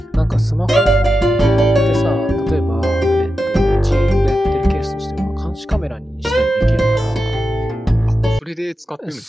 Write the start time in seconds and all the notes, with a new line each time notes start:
Already playing: D3 F4
0.14 A1
0.32 A1 D3
0.68 F4 D5 F5
0.86 G1 D3 D5 F5
1.04 D5 F5
1.21 A1 F4 D5
1.39 A1 A2 C#4 E4 A4 D5
1.43 G4
1.58 A4 D5
1.75 G4 C#5
1.94 A2 E4
2.29 E2 G4
2.46 E2 A2
2.83 C5
3.01 A2 G4
3.38 C5
3.54 G1 G3 G4
3.90 F4 C5
4.08 G3 G4
4.28 G4
4.45 D2 D4
4.63 D2 G3
5.17 G3
5.71 D2 D3
6.25 D3 C5
6.60 A1 E4
6.79 A1 D3 C5
6.97 A4
7.16 A4
7.33 C3
7.69 A#2
7.87 A1 A2
8.23 A4 C#5